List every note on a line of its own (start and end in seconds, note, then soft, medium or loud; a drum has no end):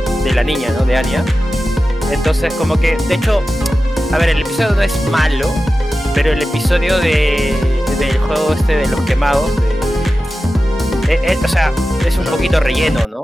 0.00 2.71 F3 medium
0.00 2.71 G#3 medium
0.00 2.71 C4 medium
0.00 0.32 C5 loud
0.00 2.71 G5 medium
0.00 13.05 C6 medium
0.06 0.15 F1 medium
0.06 0.77 G#3 medium
0.06 0.77 C4 medium
0.06 0.77 F4 medium
0.06 0.77 G#4 loud
0.06 0.77 G5 medium
0.06 cross-stick medium
0.06 open hi-hat loud
0.06 tambourine medium
0.19 0.27 F1 medium
0.19 tambourine medium
0.31 0.35 F4 loud
0.31 0.81 G#4 loud
0.31 kick loud
0.31 clap loud
0.44 0.52 F1 medium
0.55 cross-stick medium
0.55 open hi-hat medium
0.55 tambourine medium
0.68 0.76 F2 medium
0.68 0.72 G#4 loud
0.68 mid tom medium
0.68 tambourine medium
0.68 high conga medium
0.79 1.99 G#3 medium
0.79 1.99 C4 medium
0.79 0.87 C4 medium
0.79 1.99 F4 medium
0.79 1.99 G4 medium
0.79 1.99 G#4 loud
0.79 1.30 A#4 loud
0.79 kick loud
0.79 tambourine soft
0.92 0.97 C5 medium
1.04 1.13 F1 medium
1.04 1.11 C5 medium
1.04 open hi-hat loud
1.04 tambourine loud
1.04 high conga medium
1.17 1.25 F2 medium
1.17 1.23 F3 medium
1.17 cross-stick medium
1.17 mid tom medium
1.17 tambourine medium
1.28 1.78 C5 loud
1.28 kick loud
1.28 clap loud
1.28 tambourine soft
1.41 1.47 G#4 medium
1.53 1.62 F1 loud
1.53 open hi-hat loud
1.53 tambourine medium
1.53 high conga medium
1.66 1.74 F1 medium
1.66 tambourine medium
1.66 high conga medium
1.77 1.82 F4 loud
1.77 1.88 A#4 loud
1.77 kick loud
1.77 cross-stick medium
1.77 tambourine soft
1.90 cross-stick medium
2.01 2.10 F1 medium
2.01 2.72 G#3 medium
2.01 2.72 C4 medium
2.01 2.72 F4 medium
2.01 2.47 G#4 medium
2.01 2.72 G#4 loud
2.01 2.72 G5 medium
2.01 cross-stick medium
2.01 open hi-hat loud
2.01 tambourine loud
2.14 2.22 F1 medium
2.14 2.18 G#4 loud
2.14 tambourine medium
2.26 2.33 C4 medium
2.26 kick loud
2.26 clap loud
2.39 2.47 F1 medium
2.39 2.43 C5 medium
2.50 2.57 C5 medium
2.50 open hi-hat medium
2.50 tambourine loud
2.63 2.71 F2 medium
2.63 2.69 F3 medium
2.63 tambourine medium
2.63 high conga loud
2.75 6.61 C#3 medium
2.75 3.94 A#3 medium
2.75 6.61 A#3 medium
2.75 3.94 C4 medium
2.75 3.94 C#4 medium
2.75 3.94 F4 medium
2.75 3.94 A#4 loud
2.75 13.05 A#4 medium
2.75 3.25 A#4 medium
2.75 kick loud
2.75 tambourine soft
2.87 2.94 G#4 medium
2.99 3.08 A#1 medium
2.99 open hi-hat loud
2.99 tambourine loud
2.99 high conga medium
3.12 3.20 A#2 medium
3.12 cross-stick medium
3.12 mid tom medium
3.12 tambourine medium
3.23 3.28 F4 loud
3.23 3.62 C5 medium
3.23 kick loud
3.23 clap loud
3.23 tambourine soft
3.47 3.57 A#1 loud
3.47 open hi-hat loud
3.47 tambourine medium
3.47 high conga medium
3.60 3.69 A#1 medium
3.60 3.65 G#4 loud
3.60 3.73 C#5 medium
3.60 tambourine medium
3.60 high conga medium
3.72 3.79 C4 medium
3.72 4.22 C5 loud
3.72 kick loud
3.72 cross-stick medium
3.72 tambourine soft
3.85 3.89 C5 medium
3.96 4.06 A#1 loud
3.96 4.67 A#3 medium
3.96 4.67 C4 medium
3.96 4.67 C#4 medium
3.96 4.67 F4 medium
3.96 4.67 A#4 loud
3.96 4.04 C5 medium
3.96 cross-stick medium
3.96 open hi-hat loud
3.96 tambourine loud
4.09 4.18 A#1 medium
4.09 4.16 F3 medium
4.09 tambourine medium
4.21 4.66 A#4 loud
4.21 kick loud
4.21 clap loud
4.21 tambourine soft
4.34 4.42 A#1 medium
4.34 4.40 G#4 medium
4.45 cross-stick medium
4.45 open hi-hat medium
4.45 tambourine medium
4.58 4.66 A#2 medium
4.58 mid tom medium
4.58 tambourine medium
4.58 high conga medium
4.70 5.89 A#3 medium
4.70 5.89 C#4 medium
4.70 4.74 F4 loud
4.70 5.89 F4 medium
4.70 5.89 A#4 loud
4.70 5.15 C#5 loud
4.70 kick loud
4.70 tambourine soft
4.94 5.03 A#1 medium
4.94 open hi-hat loud
4.94 tambourine loud
4.94 high conga medium
5.07 5.15 A#2 medium
5.07 5.11 G#4 loud
5.07 cross-stick medium
5.07 mid tom medium
5.07 tambourine medium
5.19 5.26 C4 medium
5.19 5.69 G#5 loud
5.19 kick loud
5.19 clap loud
5.19 tambourine soft
5.31 5.36 C5 medium
5.43 5.52 A#1 loud
5.43 5.50 C5 medium
5.43 open hi-hat loud
5.43 tambourine loud
5.43 high conga medium
5.56 5.64 A#1 medium
5.56 5.62 F3 medium
5.56 tambourine medium
5.56 high conga medium
5.67 5.92 G5 loud
5.67 kick loud
5.67 cross-stick medium
5.67 tambourine soft
5.80 5.86 G#4 medium
5.80 cross-stick medium
5.91 6.01 A#1 medium
5.91 6.37 F5 loud
5.91 cross-stick medium
5.91 open hi-hat loud
5.91 tambourine loud
6.04 6.13 A#1 medium
6.04 6.09 G#4 medium
6.04 tambourine soft
6.16 6.26 A#3 loud
6.16 6.26 C4 medium
6.16 6.26 C#4 loud
6.16 6.21 F4 loud
6.16 6.26 F4 medium
6.16 6.26 A#4 loud
6.16 kick loud
6.16 clap loud
6.16 tambourine soft
6.29 6.37 A#1 medium
6.29 6.62 A#3 medium
6.29 6.62 C4 medium
6.29 6.62 C#4 medium
6.29 6.62 F4 medium
6.29 6.62 A#4 medium
6.40 6.45 F5 medium
6.40 open hi-hat loud
6.40 tambourine loud
6.53 6.61 A#2 medium
6.53 6.58 F4 medium
6.53 tambourine medium
6.53 high conga medium
6.65 10.51 F3 medium
6.65 7.84 G#3 medium
6.65 10.51 G#3 medium
6.65 6.72 C4 medium
6.65 7.84 C4 medium
6.65 7.84 F4 medium
6.65 7.84 G4 medium
6.65 7.84 G#4 loud
6.65 7.10 A#4 loud
6.65 13.05 G5 medium
6.65 kick loud
6.65 tambourine soft
6.78 6.82 C5 medium
6.89 6.98 F1 medium
6.89 6.96 C5 medium
6.89 open hi-hat loud
6.89 tambourine medium
6.89 high conga medium
7.02 7.10 F2 medium
7.02 7.08 F3 medium
7.02 cross-stick medium
7.02 mid tom medium
7.02 tambourine medium
7.14 7.48 C5 loud
7.14 kick loud
7.14 clap loud
7.14 tambourine soft
7.27 7.33 G#4 medium
7.38 7.47 F1 medium
7.38 open hi-hat medium
7.38 tambourine medium
7.38 high conga medium
7.51 7.59 F1 medium
7.51 7.62 C#5 loud
7.51 tambourine medium
7.51 high conga medium
7.62 7.67 F4 loud
7.62 8.13 C5 loud
7.62 kick loud
7.62 cross-stick medium
7.62 tambourine soft
7.87 7.96 F1 loud
7.87 8.57 G#3 loud
7.87 8.57 C4 medium
7.87 8.57 F4 medium
7.87 8.57 G#4 loud
7.87 8.57 G5 medium
7.87 cross-stick medium
7.87 open hi-hat loud
7.87 tambourine loud
7.99 8.08 F1 medium
7.99 8.04 G#4 loud
7.99 tambourine medium
8.11 8.18 C4 medium
8.11 8.61 G#4 loud
8.11 kick loud
8.11 clap loud
8.11 tambourine soft
8.24 8.32 F1 medium
8.24 8.28 C5 medium
8.36 8.43 C5 medium
8.36 cross-stick medium
8.36 open hi-hat loud
8.36 tambourine loud
8.48 8.57 F2 medium
8.48 8.55 F3 medium
8.48 mid tom loud
8.48 tambourine medium
8.48 high conga medium
8.60 9.79 G#3 medium
8.60 9.79 C4 medium
8.60 9.79 F4 medium
8.60 9.79 G4 medium
8.60 9.79 G#4 loud
8.60 9.10 A#4 loud
8.60 kick loud
8.60 tambourine soft
8.73 8.79 G#4 medium
8.84 8.93 F1 loud
8.84 open hi-hat loud
8.84 tambourine medium
8.84 high conga medium
8.97 9.05 F2 medium
8.97 cross-stick medium
8.97 mid tom medium
8.97 tambourine medium
9.09 9.13 F4 loud
9.09 9.59 C5 loud
9.09 kick loud
9.09 clap loud
9.33 9.42 F1 medium
9.33 open hi-hat medium
9.33 tambourine medium
9.33 high conga medium
9.46 9.54 F1 medium
9.46 9.50 G#4 loud
9.46 tambourine medium
9.46 high conga medium
9.58 9.65 C4 medium
9.58 9.80 A#4 loud
9.58 kick loud
9.58 cross-stick medium
9.58 tambourine soft
9.70 9.75 C5 medium
9.70 cross-stick medium
9.82 9.91 F1 medium
9.82 10.52 G#3 medium
9.82 10.52 C4 medium
9.82 10.52 F4 medium
9.82 10.52 G#4 loud
9.82 10.27 G#4 medium
9.82 9.89 C5 medium
9.82 10.52 G5 medium
9.82 cross-stick medium
9.82 open hi-hat loud
9.82 tambourine medium
9.94 10.03 F1 medium
9.94 10.01 F3 medium
9.94 tambourine soft
10.06 kick loud
10.06 clap loud
10.19 10.27 F1 medium
10.19 10.25 G#4 medium
10.30 open hi-hat medium
10.30 tambourine medium
10.43 10.52 F2 medium
10.43 tambourine medium
10.43 high conga loud
10.55 13.05 C3 medium
10.55 11.74 G3 medium
10.55 11.74 C4 medium
10.55 13.05 E4 medium
10.55 10.60 E4 loud
10.55 11.74 E4 medium
10.55 11.74 G4 medium
10.55 11.00 A#4 loud
10.55 11.74 C5 loud
10.55 kick loud
10.55 tambourine soft
10.79 10.89 C2 loud
10.79 open hi-hat loud
10.79 tambourine loud
10.79 high conga medium
10.92 11.00 G1 medium
10.92 10.97 G4 loud
10.92 cross-stick medium
10.92 mid tom medium
10.92 tambourine medium
11.03 11.11 C4 medium
11.03 11.42 C5 loud
11.03 kick loud
11.03 clap loud
11.03 tambourine soft
11.17 11.21 C5 medium
11.28 11.37 C2 loud
11.28 11.35 C5 medium
11.28 open hi-hat medium
11.28 tambourine medium
11.28 high conga medium
11.41 11.49 C2 medium
11.41 11.47 E3 medium
11.41 11.46 C#5 loud
11.41 tambourine soft
11.41 high conga medium
11.52 11.91 C5 loud
11.52 kick loud
11.52 cross-stick medium
11.52 tambourine soft
11.66 11.72 G4 medium
11.77 11.86 C2 loud
11.77 12.47 G3 medium
11.77 12.47 C4 medium
11.77 12.47 E4 medium
11.77 12.47 G4 medium
11.77 12.47 C5 loud
11.77 cross-stick medium
11.77 open hi-hat loud
11.77 tambourine medium
11.90 11.98 C2 medium
11.90 12.27 A#4 loud
11.90 tambourine soft
12.01 12.06 E4 loud
12.01 kick loud
12.01 clap loud
12.01 tambourine soft
12.14 12.22 C2 medium
12.26 12.51 C#5 loud
12.26 cross-stick medium
12.26 open hi-hat medium
12.26 tambourine medium
12.39 12.47 G1 medium
12.39 12.43 G4 loud
12.39 mid tom medium
12.39 tambourine soft
12.39 high conga medium
12.50 13.05 G3 medium
12.50 13.05 C4 medium
12.50 12.57 C4 medium
12.50 13.05 E4 medium
12.50 13.05 G4 medium
12.50 13.05 C5 loud
12.50 kick loud
12.50 tambourine soft
12.63 12.67 C5 medium
12.75 12.84 C2 loud
12.75 12.82 C5 medium
12.75 open hi-hat loud
12.75 tambourine loud
12.75 high conga medium
12.87 12.96 G1 medium
12.87 12.94 E3 medium
12.87 cross-stick medium
12.87 mid tom medium
12.87 tambourine medium
12.99 kick loud
12.99 clap loud
12.99 tambourine soft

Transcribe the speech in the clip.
de la niña, ¿no? De Anya. Entonces, como que, de hecho, a ver, el episodio no es malo, pero el episodio de, del juego este de los quemados, de... Eh, eh, o sea, es un poquito relleno, ¿no?